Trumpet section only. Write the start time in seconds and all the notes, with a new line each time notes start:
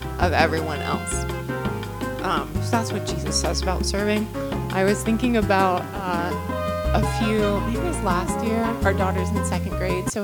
0.60 C5 F5
1.32 G#4 C5
1.49 G4 A#4
1.86 G#4 C5
6.15 G4 A#4
6.34 G#4 C5
6.51 C5 D#5
7.04 F5 G#5
7.22 C#5 F5
7.41 C5 D#5
7.59 G#4 C5
7.77 F4 A#4